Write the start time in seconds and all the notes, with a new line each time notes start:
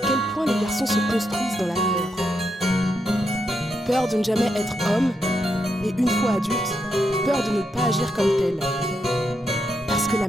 0.03 G#2 C#4 F5
0.47 A#2 G#3 F5
0.68 F#5
0.89 G#2 C#4 G#5
1.10 F5
1.32 F4 F#5
1.53 G#5
1.75 F#2 F#4 A#5
1.97 B5
2.17 F2 G#4 A#5
2.39 G#5
2.61 F#2 A#4 F#5
3.06 G#2 F5
3.27 F#5
3.48 A#2 F4 F5
3.71 D#5
3.92 D5
4.36 G#2 G#4 F5
4.57 F#5
4.79 F2 A#4 G#5
5.22 F#2 D#4 F#5
5.44 F5
5.64 D#5
6.07 G#2 F4 C#5
6.50 A#2 F#4 B4
6.70 G#4
6.92 C3 G#4 D#5
7.12 F#4
7.34 C#3 F4
7.78 D#3 F#4
7.99 G#4
8.18 C3 A#4
8.61 C#3 G#4 F5
8.82 F#4
9.04 B2 F4
9.47 A#2 D#4 C#5
9.68 D#5
9.88 G#2 C#4 F5
10.09 F#5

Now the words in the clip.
quel point les garçons se construisent dans la peur. Peur de ne jamais être homme, et une fois adulte, peur de ne pas agir comme tel. Parce que la